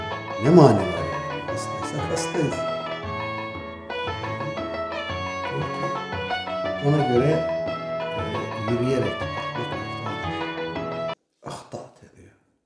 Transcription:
Already playing: cello A2, harp A3 D4 E4 F#4 B4, five-string banjo A4, fiddle A4, tin whistle A5
0.11 five-string banjo C#5, fiddle C#5, tin whistle C#6, bodhran
0.28 harp E4 A4 C#5, five-string banjo C#5, fiddle C#5, tin whistle C#6, bodhran
0.45 cello E2, harp E4 A4 C#5, five-string banjo E5, fiddle E5, tin whistle E6, bodhran
0.63 bodhran
0.76 five-string banjo D5, fiddle E5, tin whistle D6, bodhran
0.81 harp E4 A4 C#5, fiddle D5
0.96 cello D3, harp D3, five-string banjo C#5, fiddle C#5, tin whistle C#6, bodhran
1.12 five-string banjo C#5, bodhran
1.30 harp D4 E4 F#4, five-string banjo B4, fiddle B4, tin whistle B5, bodhran
1.39 bodhran
1.48 cello A2, harp D4 E4 F#4, five-string banjo C#5, fiddle C#5, tin whistle C#6, bodhran
1.65 bodhran
1.82 harp D4 E4 F#4, five-string banjo A4, fiddle A4, tin whistle A5, bodhran
1.99 harp E3, cello E3, five-string banjo G#4, fiddle G#4, tin whistle G#5, bodhran
2.17 five-string banjo B4, fiddle B4, bodhran
2.34 harp B3 E4 G#4, five-string banjo B4, fiddle B4, bodhran
2.43 bodhran
2.51 cello B2, harp B3 E4 G#4, fiddle E5, five-string banjo E5, tin whistle E6, bodhran
2.68 five-string banjo E5, bodhran
2.80 five-string banjo E5
2.85 harp B3 E4 G#4, fiddle D5, tin whistle D6, bodhran
2.91 five-string banjo E5
3.03 cello A2, harp A3, five-string banjo C#5, fiddle C#5, tin whistle C#6, bodhran
3.20 bodhran
3.37 harp E4 A4 C#5, bodhran
3.46 bodhran
3.54 cello E2, harp E4 A4 C#5, bodhran
3.72 bodhran
3.88 harp E4 A4 C#5, fiddle B4, five-string banjo B4, tin whistle B5
4.07 cello A2, harp A3, fiddle A4, five-string banjo A4, tin whistle A5, bodhran
4.23 fiddle C#5, five-string banjo C#5, tin whistle C#6, bodhran
4.40 harp E4 A4 C#5, five-string banjo C#5, fiddle C#5, tin whistle C#6, bodhran
4.50 bodhran
4.57 cello E2, harp E4 A4 C#5, five-string banjo E5, fiddle E5, tin whistle E6, bodhran
4.74 five-string banjo E5, bodhran
4.92 harp E4 A4 C#5, five-string banjo D5, fiddle D5, bodhran
5.09 cello F#2, harp F#3, five-string banjo C#5, fiddle C#5, tin whistle C#6, bodhran
5.22 tin whistle C#6
5.26 bodhran
5.33 tin whistle C#6
5.43 harp F#4 A4 C#5, fiddle B4, five-string banjo B4, tin whistle B5, bodhran
5.52 bodhran
5.60 cello C#3, harp F#4 A4 C#5, five-string banjo C#5, fiddle C#5, tin whistle C#6, bodhran
5.74 five-string banjo C#5
5.78 bodhran
5.83 five-string banjo C#5
5.95 harp F#4 A4 C#5, five-string banjo A4, fiddle A4, tin whistle A5, bodhran
6.12 cello F#2, harp F#3, five-string banjo B4, fiddle B4, tin whistle B5, bodhran
6.29 fiddle F#5, five-string banjo F#5, tin whistle F#6, bodhran
6.46 harp D4 F#4 B4, five-string banjo E5, fiddle E5, tin whistle E6, bodhran
6.56 bodhran
6.63 cello F#2, harp D4 F#4 B4, fiddle D5, five-string banjo D5, tin whistle D6, bodhran
6.77 fiddle D5
6.82 bodhran
6.87 five-string banjo D5, fiddle D5, tin whistle D6
6.97 harp D4 F#4 B4, fiddle F#5, five-string banjo F#5, tin whistle F#6, bodhran
7.14 cello E2, harp E3, five-string banjo E5, fiddle E5, tin whistle E6, bodhran
7.32 bodhran
7.47 harp E4 G#4 B4, bodhran
7.58 bodhran
7.65 cello B2, harp E4 G#4 B4, fiddle E5, five-string banjo E5, tin whistle E6, bodhran
7.83 bodhran
8.00 harp E4 G#4 B4, fiddle B4, five-string banjo B4, tin whistle B5, bodhran
8.17 cello A2, harp A3, fiddle A4, five-string banjo A4, tin whistle A5, bodhran
8.34 five-string banjo C#5, fiddle C#5, tin whistle C#6, bodhran
8.51 harp E4 A4 C#5, five-string banjo C#5, fiddle C#5, tin whistle C#6, bodhran
8.60 bodhran
8.68 cello E2, harp E4 A4 C#5, five-string banjo E5, fiddle E5, tin whistle F#6, bodhran
8.73 tin whistle E6
8.86 bodhran
9.02 harp E4 A4 C#5, five-string banjo D5, fiddle D5, tin whistle D6, bodhran
9.20 cello D3, harp D3, five-string banjo C#5, fiddle C#5, tin whistle C#6, bodhran
9.32 tin whistle C#6
9.37 five-string banjo C#5, bodhran
9.46 tin whistle C#6
9.55 harp D4 E4 F#4, five-string banjo B4, fiddle B4, tin whistle B5, bodhran
9.64 bodhran
9.72 cello A2, harp D4 E4 F#4, five-string banjo C#5, fiddle C#5, tin whistle C#6, bodhran
9.89 bodhran
10.06 harp D4 E4 F#4, five-string banjo A4, fiddle A4, bodhran
10.23 harp E3, cello E3, five-string banjo G#4, fiddle G#4, tin whistle G#5, bodhran
10.41 five-string banjo B4, fiddle B4, bodhran
10.57 harp B3 E4 G#4, five-string banjo B4, fiddle B4, tin whistle B5, bodhran
10.67 bodhran
10.74 cello B2, harp B3 E4 G#4, fiddle E5, five-string banjo E5, tin whistle E6, bodhran
10.92 five-string banjo E5, fiddle E5, tin whistle E6, bodhran
11.08 harp B3 E4 G#4, fiddle D5, five-string banjo D5, bodhran

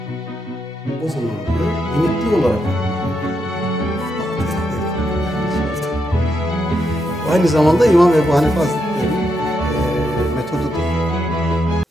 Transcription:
Already playing: harp B2 F#3 B3 D#4, violin section F#4 B4
0.06 cello section B2, viola section D#4
0.26 cello section B2, viola section D#4
0.45 cello section B2, viola section D#4
0.85 cello section B2 C#3, french horn section C#3, viola section D#4, violin section C#5
1.05 cello section B2 D#3, french horn section D#3, viola section D#4, violin section D#5
1.26 cello section B2, viola section D#4
1.46 harp E2, double bass section E2, timpani E2, french horn section E3, cello section E3, trombone section E3 B3, viola section G#3 E4, trumpet section G#4, violin section G#4 B4 E5, clarinet G#4, flute B5
1.57 harp G#3
1.66 harp G#4
1.76 harp B3
1.85 cello section F#3, french horn section F#3, harp B4, violin section F#5
1.96 harp G#5
2.05 double bass section E2, french horn section E3, cello section E3, viola section G#3 E4, harp G#4, violin section E5
2.16 harp B3
2.25 double bass section E2, viola section G#3, harp G#3
2.35 harp B2
2.44 double bass section E2, viola section G#3 B3, french horn section G#3, cello section G#3, harp G#3, violin section G#5
2.54 harp B2
2.63 harp F#2, double bass section F#2, trombone section C#3 C#4, french horn section F#3, cello section F#3, viola section A3 C#4, violin section F#4 A4 F#5, trumpet section A4, clarinet A4, flute C#6
2.74 harp A3
2.83 double bass section F#2, viola section F#3 A3, harp C#5
2.93 harp A4
3.01 double bass section F#2, french horn section C#3, cello section C#3, viola section A3, violin section C#5, harp F#5
3.13 harp C#6
3.21 double bass section F#2, french horn section F#3, cello section F#3, viola section A3 C#4, harp A4, violin section F#5
3.32 harp C#5
3.41 french horn section F#3, cello section F#3, harp F#4, violin section F#5
3.51 harp A3
3.60 double bass section F#2, harp C#3, viola section A3
3.71 harp A3
3.78 double bass section E2, harp E3, trombone section E3, french horn section G3, cello section G3, viola section A3 C#4, violin section A4 G5
3.90 harp A3
3.99 french horn section B3, cello section B3, harp C#5, violin section B5
4.09 harp A4
4.18 cello section A3, french horn section A3, harp A5, violin section A5
4.29 harp C#6
4.37 double bass section E2, french horn section G3, cello section G3, viola section A3 C#4, harp A4, violin section G5
4.48 harp C#5
4.57 double bass section E2, viola section G3 A3, harp A4
4.66 harp A3
4.76 double bass section E2, french horn section G3, cello section G3, viola section A3, harp E4, violin section G5
4.86 harp A3
4.94 double bass section D2, harp D3, trombone section D3 D4, french horn section F#3, cello section F#3, viola section A3 D4, violin section F#4 F#5, flute D6
5.05 harp A3
5.14 double bass section D2, viola section F#3 A3, harp D5
5.34 double bass section D2, viola section A3, harp A5
5.44 harp D6
5.52 double bass section D2, french horn section C#3, cello section C#3, viola section A3 D4, harp A4, violin section C#5
5.63 harp D5
5.72 french horn section D3, cello section D3, harp A4, violin section D5
5.82 harp A3
5.92 double bass section D2, viola section A3, harp D4
6.02 harp A3
6.11 timpani E2, double bass section E2, harp E3, french horn section E3, cello section E3, trombone section E3 B3, viola section G#3 B3, violin section G#4 B4 E5, clarinet G#4, trumpet section G#4, flute B5
6.21 harp E4
6.31 harp G#4
6.40 harp E5
6.50 french horn section F#3, cello section F#3, violin section F#5, harp B5
6.60 harp G#5
6.69 double bass section E2, french horn section E3, cello section E3, viola section G#3 B3, harp E5, violin section E5
6.79 harp G#4
6.89 double bass section E2, viola section E3 G#3, harp B4
6.99 harp E4
7.08 double bass section E2, viola section G#3, cello section G#3, harp G#3, french horn section G#3, violin section G#5
7.18 harp E4
7.27 double bass section E2, cello section E3, french horn section E3, harp E3, viola section C4 E4, clarinet A4, trumpet section A4, violin section A4 E5
7.38 harp E4
7.47 double bass section E2, viola section B3 C4, harp A4
7.57 harp E5
7.66 double bass section E2, cello section B2, french horn section B2, viola section C4, violin section B4, harp B5
7.76 harp A5
7.85 double bass section E2, french horn section E3, cello section E3, viola section C4 E4, violin section E5
7.95 harp A4
8.05 french horn section E3, cello section E3, harp B4, violin section E5
8.15 harp E4
8.24 double bass section E2, harp A3, viola section C4
8.34 harp E4
8.42 double bass section D2, harp D3, cello section F#3, trombone section F#3 A3, french horn section F#3, viola section A3 F#4, clarinet F#4, violin section D5 F#5, flute A5
8.53 harp A3
8.61 cello section A3, french horn section A3, harp D5, violin section A5
8.73 harp A4
8.80 cello section G#3, french horn section G#3, harp F#5, violin section G#5
8.92 harp D6
9.00 double bass section D2, cello section F#3, french horn section F#3, viola section A3 F#4, harp A4, violin section F#5
9.11 harp D5
9.19 double bass section D2, viola section A3, harp F#4
9.30 harp A3
9.38 double bass section D2, cello section F#3, french horn section F#3, viola section A3 D4, harp D4, violin section F#5
9.50 harp A3
9.57 double bass section D2, cello section D3, french horn section D3, viola section A3 F#4, harp D4, violin section D5
9.69 harp A3
9.77 double bass section D2, viola section A3
9.88 harp A4
9.96 double bass section D2, viola section A3 D4, harp F#5
10.07 harp D6
10.15 double bass section D2, viola section A3 F#4, harp A4
10.36 harp F#4
10.45 harp A3
10.53 double bass section D2, viola section A3 D4, harp D4
10.64 harp A3
10.72 double bass section E2, viola section E3 E4, french horn section E3, harp E3, cello section E3, trombone section E3 B3, trumpet section G#4, clarinet G#4, violin section G#4 B4 E5, flute B5
10.92 viola section E3 E4, harp G#4, violin section G#4 B4
11.11 viola section E3 E4, french horn section F#3, cello section F#3, violin section G#4 B4 F#5
11.22 harp G#5
11.30 double bass section E2, viola section E3 E4, cello section E3, french horn section E3, violin section G#4 B4 E5, harp E5
11.41 harp G#4
11.49 viola section E3 E4, violin section G#4 B4, harp B4
11.60 harp E4
11.68 viola section E3 E4, cello section G#3, french horn section G#3, harp G#3, violin section G#4 B4 G#5

